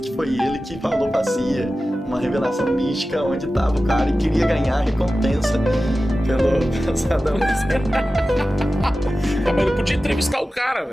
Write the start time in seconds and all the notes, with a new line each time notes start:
Already playing: G4
0.05 G3
0.24 D4
0.36 F4 G5
0.84 low bongo
0.92 E5
0.97 F5
1.14 E5
1.27 B4
1.36 B3
1.50 low bongo
1.55 D4
2.37 low bongo
2.44 B4
2.59 B4, low bongo
2.67 B4
3.54 A1 G3 A3, kick
3.69 G4, closed hi-hat
3.74 C4, closed hi-hat
3.90 G5
3.99 snare
4.15 E5
4.20 closed hi-hat
4.35 closed hi-hat, low bongo
4.42 E5
4.64 kick, closed hi-hat
4.86 snare
5.00 low bongo
5.08 A1, closed hi-hat
5.22 closed hi-hat
5.30 kick
5.44 D5, closed hi-hat
5.52 closed hi-hat
5.66 A1 C5
5.73 snare
5.88 low bongo
5.95 closed hi-hat
6.10 closed hi-hat, low bongo
6.39 E1 E3 C5, kick, closed hi-hat
6.54 E1
6.61 snare
6.83 closed hi-hat
6.97 closed hi-hat
7.05 G1 G3, kick
7.17 D4, closed hi-hat
7.27 closed hi-hat
7.41 G5
7.49 snare
7.54 F4
7.60 F5
7.71 closed hi-hat
7.85 closed hi-hat, low bongo
7.93 E5
8.15 E5, kick, closed hi-hat
8.29 B4
8.36 snare
8.51 low bongo
8.58 G1, closed hi-hat
8.73 closed hi-hat
8.81 kick
8.94 closed hi-hat
9.02 closed hi-hat
9.17 G1
9.24 snare
9.38 low bongo
9.46 F3 B4, closed hi-hat
9.60 B4, kick, closed hi-hat, low bongo
9.67 B4
9.90 kick, closed hi-hat
10.04 D2
10.11 snare